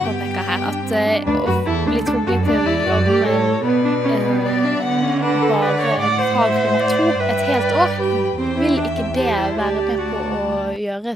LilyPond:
<<
  \new Staff \with { instrumentName = "Violin" } { \time 3/4 \key g \major \tempo 4 = 151 g''2~ g''8 r8 | \key d \major d'8 fis'8 e'8 d'8 d'8 fis'8 | d'8 e'8 fis'8 g'8 a'4 | d''2 d''8 e''8 |
fis''4 fis''4 fis''4 | \key d \mixolydian fis''2. | g''2 g''4 | g''2 a''4 |
a''4 a''4. r8 | }
  \new Staff \with { instrumentName = "Violin" } { \time 3/4 \key g \major g'2~ g'8 r8 | \key d \major b'4 a'2 | d''2 cis''4 | b'2 d''4 |
fis''4 b'4 d''4 | \key d \mixolydian fis''4 e''4 d''4 | e''4 d''4 b'4 | c''4 e''4 c''4 |
d''2~ d''8 r8 | }
  \new Staff \with { instrumentName = "Viola" } { \time 3/4 \key g \major b4 b8 d'8 c'8 d'8 | \key d \major d'8 fis'8 e'8 d'8 d'8 fis'8 | d'8 e'8 fis'8 g'8 a'4 | b8 d'8 cis'8 b8 b8 d'8 |
b8 cis'8 d'8 a'8 b'8 cis''8 | \key d \mixolydian d''8 c''2~ c''8 | b'2 g'8 r8 | c'8 e'8 d'8 c'8 g'8 e'8 |
g'4 fis'4 r4 | }
  \new Staff \with { instrumentName = "Cello" } { \clef bass \time 3/4 \key g \major g,2~ g,8 r8 | \key d \major d,8 fis,8 e,8 d,8 d,8 fis,8 | d,8 e,8 fis,8 g,8 a,4 | b,2. |
d2. | \key d \mixolydian a,2. | g,2. | e,2. |
d,2~ d,8 r8 | }
>>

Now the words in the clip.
påpeker her, at eh, å bli tvunget til å jobbe med eh, bare fag nummer to et helt år, vil ikke det være med på å gjøre